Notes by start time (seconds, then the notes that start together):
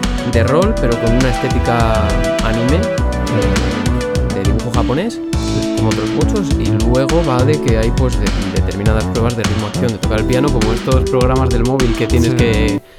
Already playing: C#3 B3 C#4 F#4 B4
0.03 F#1 B3, snare, clap, closed hi-hat
0.18 C#5, closed hi-hat
0.33 F#2 D5, closed hi-hat
0.48 B3, closed hi-hat
0.62 E1 E3 G3 B3 E4 G4 B4 D5, kick, closed hi-hat
0.77 E1 B3, closed hi-hat
0.92 E5, closed hi-hat
1.06 E1 G3, closed hi-hat
1.21 E1 B3 G5, snare, clap, closed hi-hat
1.36 E5, closed hi-hat
1.50 E2 G3, kick, closed hi-hat
1.65 G5, closed hi-hat
1.80 E1 E5, kick, closed hi-hat
1.95 E2 G3, closed hi-hat
2.10 E1 B3, closed hi-hat
2.20 E5
2.24 E5, closed hi-hat
2.39 E1 G3, snare, clap, closed hi-hat
2.54 B3, closed hi-hat
2.59 C#5
2.68 E2 E5, closed hi-hat
2.83 G3, closed hi-hat
2.98 B1 A3 B3 D4 F#4 B4 D5, kick, closed hi-hat
3.12 B1 D5, closed hi-hat
3.27 A3, closed hi-hat
3.37 B4
3.42 B1 B3, closed hi-hat
3.56 B1, snare, clap, closed hi-hat
3.71 A3, closed hi-hat
3.86 B2 B3 B4, kick, closed hi-hat
4.01 D5, closed hi-hat
4.15 B1, kick, closed hi-hat
4.30 B2 B3, closed hi-hat
4.45 B1 D5, kick, closed hi-hat
4.59 A3, closed hi-hat
4.74 D4, kick, snare
5.04 E4
5.33 A1 A3 C#4 E4 A4, kick, closed hi-hat, crash
5.48 A1, closed hi-hat
5.62 closed hi-hat
5.77 A1, closed hi-hat
5.92 A1, snare, clap, closed hi-hat
6.07 closed hi-hat
6.21 A2 C#4, kick, closed hi-hat
6.36 closed hi-hat
6.51 A1 E4, kick, closed hi-hat
6.65 A2, closed hi-hat
6.80 A1 E4, closed hi-hat
6.95 closed hi-hat
7.09 A1, snare, clap, closed hi-hat
7.24 closed hi-hat
7.39 A2 A3 C#4 E4 F#4 A4, closed hi-hat
7.53 closed hi-hat
7.68 F#1 F#3 B3 C#4 F#4, kick, closed hi-hat
7.83 F#1, closed hi-hat
7.98 kick, closed hi-hat
8.12 F#1, closed hi-hat
8.27 F#1, snare, clap, closed hi-hat
8.42 closed hi-hat
8.56 F#2, kick, closed hi-hat
8.71 closed hi-hat
8.86 F#1, kick, closed hi-hat
9.00 F#2, closed hi-hat
9.15 F#1, closed hi-hat
9.30 closed hi-hat
9.44 F#1, snare, clap, closed hi-hat
9.59 closed hi-hat
9.74 F#2, closed hi-hat
9.89 closed hi-hat
10.03 E1 G3 B3 E4 G4, kick, closed hi-hat
10.18 E1, closed hi-hat
10.33 E4, closed hi-hat
10.48 E1, closed hi-hat
10.62 E1 F#4, snare, clap, closed hi-hat
10.77 closed hi-hat
10.92 E2 G4, kick, closed hi-hat
11.07 closed hi-hat
11.21 E1, kick, closed hi-hat
11.36 E2, closed hi-hat
11.51 E1, closed hi-hat
11.65 closed hi-hat
11.80 E1 E4, snare, clap, closed hi-hat
11.95 closed hi-hat
12.10 E2, closed hi-hat
12.24 closed hi-hat
12.39 B1 F#3 B3 D4 F#4, kick, closed hi-hat
12.53 B1, closed hi-hat
12.68 closed hi-hat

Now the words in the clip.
de rol, pero con una estética anime, Sí. eh, de dibujo japonés, como otros muchos, y luego va de que hay pues de- determinadas pruebas de ritmo-acción, de tocar el piano, como estos programas del móvil que tienes que,